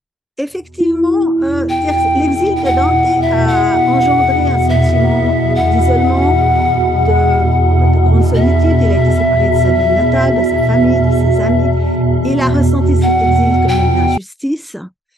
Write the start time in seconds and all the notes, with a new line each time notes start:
0.46 E2 B2
0.80 E4
1.69 G5
2.56 G5
2.65 F#5
3.22 E5
3.47 F#5
4.69 E5
5.55 F#5
8.35 E5
13.02 F#5
13.68 G5